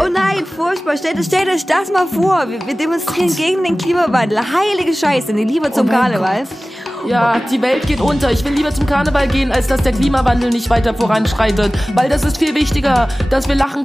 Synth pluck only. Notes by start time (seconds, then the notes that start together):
0.03 E4
0.27 F#4
0.41 F#4
0.66 A4
0.76 F#4
1.01 F#4
1.14 E4
1.39 F#4
1.49 F#4
1.74 A4
1.88 F#4
2.12 F#4
2.23 E4
2.47 F#4
2.61 F#4
2.85 A4
2.96 F#4
3.20 F#4
3.34 E4
3.58 F#4
3.69 F#4
3.93 A4
4.07 F#4
4.32 F#4
4.42 E4
4.67 F#4
4.80 F#4
5.05 A4
5.15 F#4
5.40 F#4
5.54 E4
5.78 F#4
5.88 F#4
6.13 A4
6.27 F#4
6.51 F#4
6.62 E4
6.86 F#4
7.00 F#4
7.24 F#4
7.35 C#4
7.49 F#4
7.59 F#4
7.84 E4
8.08 F#4
8.22 F#4
8.46 A4
8.57 F#4
8.81 F#4
8.95 E4
9.19 F#4
9.30 F#4
9.54 A4
9.68 F#4
9.93 F#4
10.03 E4
10.27 F#4
10.41 F#4
10.66 A4
10.76 F#4
11.01 F#4
11.15 E4
11.39 F#4
11.49 F#4
11.74 A4
11.88 F#4
12.12 F#4
12.23 E4
12.47 F#4
12.61 F#4
12.85 A4
12.96 F#4
13.20 F#4
13.34 E4
13.58 F#4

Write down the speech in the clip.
oh nein, furchtbar, stellt, stellt euch das mal vor, wir, wir demonstrieren gegen den Klimawandel, heilige Scheiße, die Liebe zum Oh Karneval. Gott. Ja, die Welt geht unter. Ich will lieber zum Karneval gehen, als dass der Klimawandel nicht weiter voranschreitet. Weil das ist viel wichtiger, dass wir lachen